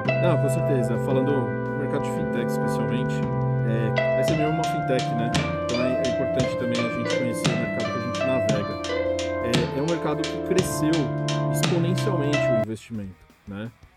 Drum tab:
HH |------------|xxxxxxxxxxxx|xxxxxxxxxxxx|
SD |------------|---o-----o--|---o-----o--|
BD |------------|o-----o-----|o-----o-----|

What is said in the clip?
Não, com certeza. Falando no mercado de fintech especialmente, é, a SMU é uma fintech, né? Então é, é, importante também a gente conhecer o mercado que a gente navega. É, é um mercado que cresceu exponencialmente o investimento, né?